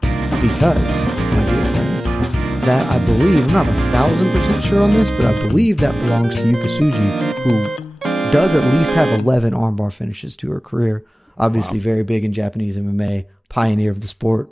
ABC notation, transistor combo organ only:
X:1
M:4/4
L:1/16
Q:"Swing 16ths" 1/4=105
K:Cm
V:1 name="Transistor combo organ"
z6 [de] c B G F D B,2 z2 | z8 z2 [=EF] G B c2 _e- | e2 [Ec]4 z4 [=EF] G B c2 _e- | e2 c4 z2 [F_d=d]2 [Fd]2 [Fd]2 [Ac]2 |
z16 |]
V:2 name="Transistor combo organ"
[E,F,B,D]8 [A,CD]6 z2 | [E,F,B,D]8 [A,CD]8 | [E,F,B,D]2 z6 [A,CD]2 z6 | [E,F,B,D]2 z6 [A,CD]8 |
z16 |]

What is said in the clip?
because, my dear friends, that I believe, I'm not a thousand percent sure on this, but I believe that belongs to Yuka Tsuji, who does at least have 11 armbar finishes to her career. Obviously, very big in Japanese MMA, pioneer of the sport.